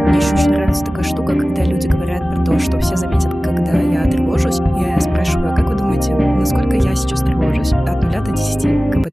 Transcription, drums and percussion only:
0.07 snare loud
0.07 tambourine medium
0.22 floor tom medium
0.37 tambourine medium
0.68 kick medium
0.68 floor tom medium
1.29 snare medium
1.60 floor tom medium
1.90 kick medium
1.90 floor tom medium
2.36 floor tom medium
2.51 snare loud
2.67 floor tom medium
2.82 kick medium
3.12 kick medium
3.12 floor tom medium
3.74 snare loud
4.05 kick medium
4.05 floor tom medium
4.35 floor tom medium
4.66 kick medium
4.82 floor tom soft
4.97 snare loud
5.12 floor tom medium
5.58 kick medium
5.58 floor tom medium
6.19 snare loud
6.50 floor tom medium
6.80 kick medium
6.80 floor tom medium
7.26 floor tom medium
7.41 snare loud
7.56 floor tom medium
7.72 kick medium
8.03 kick medium
8.03 floor tom medium
8.64 snare medium
8.95 floor tom medium

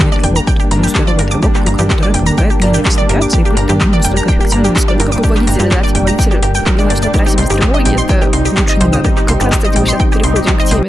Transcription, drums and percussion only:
0.12 shaker soft
0.24 open hi-hat loud
0.36 shaker medium
0.47 kick loud
0.47 shaker medium
0.60 shaker soft
0.71 open hi-hat loud
0.83 shaker medium
0.95 kick loud
0.95 clap loud
0.95 shaker medium
1.07 shaker soft
1.19 open hi-hat loud
1.31 shaker medium
1.43 kick loud
1.43 shaker medium
1.55 clap soft
1.55 shaker soft
1.66 open hi-hat loud
1.79 shaker medium
1.90 kick loud
1.90 clap loud
1.90 shaker medium
2.03 shaker soft
2.14 open hi-hat loud
2.26 shaker medium
2.38 kick loud
2.38 shaker medium
2.50 shaker soft
2.62 open hi-hat loud
2.74 shaker medium
2.85 kick loud
2.85 clap loud
2.85 shaker medium
2.98 shaker soft
3.09 open hi-hat loud
3.22 shaker medium
3.33 kick loud
3.33 shaker medium
3.45 shaker soft
3.57 open hi-hat loud
3.69 shaker medium
3.81 kick loud
3.81 clap loud
3.81 shaker soft
3.93 shaker soft
4.04 open hi-hat loud
4.17 shaker medium
4.28 kick loud
4.28 shaker medium
4.41 shaker soft
4.52 open hi-hat loud
4.64 shaker medium
4.76 kick loud
4.76 clap loud
4.76 shaker medium
4.88 shaker soft
5.00 open hi-hat loud
5.12 shaker medium
5.23 kick loud
5.23 shaker medium
5.36 clap soft
5.36 shaker soft
5.47 open hi-hat loud
5.60 shaker medium
5.71 kick loud
5.71 clap loud
5.71 shaker medium
5.83 shaker soft
5.95 open hi-hat loud
6.07 shaker medium
6.19 kick loud
6.19 shaker medium
6.31 shaker soft
6.43 open hi-hat loud
6.55 shaker medium
6.66 kick loud
6.66 clap loud
6.66 shaker medium
6.79 shaker soft
6.90 open hi-hat loud
7.02 shaker medium
7.14 kick loud
7.14 shaker medium
7.26 shaker soft
7.38 open hi-hat loud
7.50 shaker medium
7.62 kick loud
7.62 clap loud
7.62 shaker medium
7.74 shaker soft
7.85 open hi-hat loud
7.98 shaker medium
8.09 kick loud
8.09 shaker medium
8.22 shaker soft
8.33 open hi-hat loud
8.45 shaker medium
8.57 kick loud
8.57 clap loud
8.57 shaker medium
8.69 shaker soft
8.81 open hi-hat loud
8.93 shaker medium
9.04 kick loud
9.04 shaker medium
9.17 clap soft
9.17 shaker soft
9.28 open hi-hat loud
9.41 shaker medium
9.52 kick loud
9.52 clap loud
9.52 shaker medium
9.64 shaker soft
9.76 open hi-hat loud
9.88 shaker medium
10.00 kick loud
10.00 shaker medium
10.12 shaker soft
10.24 open hi-hat loud
10.36 shaker medium
10.47 kick loud
10.47 clap loud
10.47 shaker medium
10.60 shaker soft
10.71 open hi-hat loud

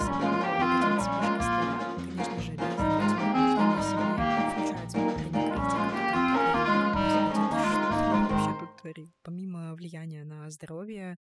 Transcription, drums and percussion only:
0.01 kick loud
0.11 snare soft
0.20 snare soft
0.31 snare soft
0.40 snare soft
0.59 snare soft
0.80 snare soft
0.91 snare soft
0.99 kick medium
0.99 snare soft
1.11 snare soft
1.21 snare soft
1.40 kick loud
1.51 snare soft
1.60 snare soft
1.69 snare soft
1.79 snare soft
1.88 snare soft
1.97 snare soft
2.09 snare soft
2.20 snare soft
2.29 snare soft
2.37 kick medium
2.37 snare soft
2.61 snare soft
2.69 snare soft
2.79 kick loud
2.89 snare soft
3.00 snare soft
3.09 snare soft
3.18 snare soft
3.37 snare soft
3.58 snare soft
3.69 snare soft
3.77 kick medium
3.77 snare soft
3.88 snare soft
3.99 snare soft
4.18 kick loud
4.29 snare soft
4.38 snare soft
4.47 snare soft
4.57 snare soft
4.75 snare soft
4.97 snare soft
5.07 snare soft
5.16 kick medium
5.16 snare soft
5.38 snare soft
5.57 kick loud
5.68 snare soft
5.78 snare soft
5.87 snare soft
5.95 snare soft
6.14 snare soft
6.35 snare soft
6.44 snare soft
6.53 kick medium
6.53 snare soft
6.64 snare soft
6.93 kick loud
7.04 snare soft
7.15 snare soft
7.24 snare soft
7.33 snare soft
7.41 snare soft
7.50 snare soft
7.61 snare soft
7.71 snare soft
7.81 snare soft
7.90 kick medium
7.90 snare soft
8.02 snare soft
8.13 snare soft
8.22 snare soft
8.31 kick loud

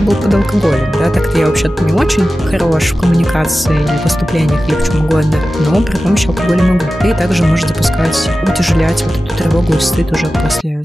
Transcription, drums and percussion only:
0.01 high tom medium
0.10 closed hi-hat medium
0.10 mid tom medium
0.10 short guiro medium
0.21 closed hi-hat medium
0.21 floor tom medium
0.31 kick loud
0.31 closed hi-hat medium
0.31 long guiro medium
0.42 cross-stick medium
0.52 closed hi-hat medium
0.63 closed hi-hat medium
0.72 kick medium
0.72 closed hi-hat medium
0.72 short guiro medium
0.93 cross-stick medium
0.93 closed hi-hat medium
0.93 short guiro medium
1.05 closed hi-hat medium
1.14 kick loud
1.14 closed hi-hat medium
1.14 long guiro medium
1.35 cross-stick medium
1.35 closed hi-hat medium
1.35 short guiro medium
1.46 closed hi-hat medium
1.56 kick medium
1.56 closed hi-hat medium
1.56 short guiro medium
1.77 cross-stick medium
1.77 closed hi-hat medium
1.89 closed hi-hat medium
1.98 kick loud
1.98 closed hi-hat medium
1.98 long guiro medium
2.09 cross-stick medium
2.19 closed hi-hat medium
2.30 closed hi-hat medium
2.39 kick medium
2.39 closed hi-hat medium
2.39 short guiro medium
2.60 cross-stick medium
2.60 closed hi-hat medium
2.72 closed hi-hat medium
2.82 kick loud
2.82 closed hi-hat medium
2.82 long guiro medium
3.03 cross-stick medium
3.03 closed hi-hat medium
3.03 short guiro medium
3.14 closed hi-hat medium
3.23 kick medium
3.23 closed hi-hat medium
3.23 short guiro medium
3.45 cross-stick medium
3.45 closed hi-hat medium
3.56 closed hi-hat medium
3.65 kick loud
3.65 closed hi-hat medium
3.65 long guiro medium
3.77 cross-stick medium
3.87 closed hi-hat medium
3.98 closed hi-hat medium
4.07 kick medium
4.07 closed hi-hat medium
4.07 short guiro medium
4.28 cross-stick medium
4.28 closed hi-hat medium
4.28 short guiro medium
4.39 closed hi-hat medium
4.49 kick loud
4.49 closed hi-hat medium
4.49 long guiro medium
4.70 cross-stick medium
4.70 closed hi-hat medium
4.70 short guiro medium
4.82 closed hi-hat medium
4.91 kick medium
4.91 closed hi-hat medium
4.91 short guiro medium
5.11 cross-stick medium
5.11 closed hi-hat medium
5.22 closed hi-hat medium
5.32 kick loud
5.32 closed hi-hat medium
5.32 long guiro medium
5.43 cross-stick medium
5.54 closed hi-hat medium
5.65 closed hi-hat medium
5.75 kick medium
5.75 closed hi-hat medium
5.75 short guiro medium
5.95 cross-stick medium
5.95 closed hi-hat medium
5.95 short guiro medium
6.06 closed hi-hat medium
6.17 kick loud
6.17 closed hi-hat medium
6.17 long guiro medium
6.37 cross-stick medium
6.37 closed hi-hat medium
6.37 short guiro medium
6.49 closed hi-hat medium
6.58 kick medium
6.58 closed hi-hat medium
6.58 short guiro medium
6.80 cross-stick medium
6.80 closed hi-hat medium
6.91 closed hi-hat medium
7.01 kick loud
7.01 closed hi-hat medium
7.01 long guiro medium
7.11 cross-stick medium
7.21 closed hi-hat medium
7.32 closed hi-hat medium
7.41 kick medium
7.41 closed hi-hat medium
7.41 short guiro medium
7.63 cross-stick medium
7.63 closed hi-hat medium
7.63 short guiro medium
7.75 closed hi-hat medium
7.84 kick loud
7.84 closed hi-hat medium
7.84 long guiro medium
8.05 cross-stick medium
8.05 closed hi-hat medium
8.05 short guiro medium
8.15 closed hi-hat medium
8.26 kick medium
8.26 closed hi-hat medium
8.26 short guiro medium
8.47 cross-stick medium
8.47 closed hi-hat medium
8.58 closed hi-hat medium
8.68 kick loud
8.68 closed hi-hat medium
8.68 long guiro medium
8.79 cross-stick medium
8.89 closed hi-hat medium
9.00 closed hi-hat medium
9.09 kick medium
9.09 closed hi-hat medium
9.09 short guiro medium
9.30 cross-stick medium
9.30 closed hi-hat medium
9.30 short guiro medium
9.41 closed hi-hat medium
9.51 kick loud
9.51 closed hi-hat medium
9.51 long guiro medium
9.72 cross-stick medium
9.72 closed hi-hat medium
9.72 short guiro medium
9.84 closed hi-hat medium
9.93 kick medium
9.93 closed hi-hat medium
9.93 short guiro medium
10.14 cross-stick medium
10.14 closed hi-hat medium
10.25 closed hi-hat medium
10.34 kick loud
10.34 closed hi-hat medium
10.34 long guiro medium
10.46 cross-stick medium
10.56 closed hi-hat medium

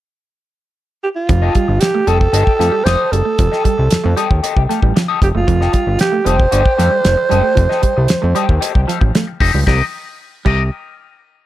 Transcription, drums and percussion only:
1.29 kick loud
1.29 closed hi-hat medium
1.55 kick medium
1.55 closed hi-hat medium
1.81 snare medium
1.81 closed hi-hat loud
2.07 closed hi-hat medium
2.21 kick medium
2.34 closed hi-hat loud
2.47 kick medium
2.61 snare soft
2.61 closed hi-hat medium
2.86 snare loud
2.86 closed hi-hat medium
3.13 closed hi-hat medium
3.39 kick loud
3.39 closed hi-hat medium
3.53 snare soft
3.65 kick medium
3.65 closed hi-hat medium
3.90 snare loud
3.90 closed hi-hat loud
4.17 closed hi-hat medium
4.31 kick medium
4.44 closed hi-hat loud
4.57 kick medium
4.71 snare soft
4.71 closed hi-hat medium
4.82 kick medium
4.96 snare loud
4.96 closed hi-hat medium
5.22 kick loud
5.22 closed hi-hat medium
5.48 kick loud
5.48 closed hi-hat medium
5.61 snare soft
5.73 kick medium
5.73 closed hi-hat medium
5.99 snare loud
5.99 closed hi-hat loud
6.26 closed hi-hat medium
6.40 kick medium
6.52 closed hi-hat loud
6.66 kick loud
6.79 snare soft
6.79 closed hi-hat medium
7.05 snare loud
7.05 closed hi-hat medium
7.31 closed hi-hat medium
7.57 kick loud
7.57 closed hi-hat medium
7.71 snare soft
7.83 kick medium
7.83 closed hi-hat medium
8.08 snare loud
8.08 closed hi-hat loud
8.36 closed hi-hat medium
8.49 kick medium
8.62 closed hi-hat loud
8.75 kick medium
8.89 snare soft
8.89 closed hi-hat medium
9.01 kick medium
9.15 snare loud
9.15 closed hi-hat medium
9.40 kick medium
9.40 open hi-hat medium
9.67 kick loud
9.67 snare medium
10.46 kick medium
10.46 crash medium

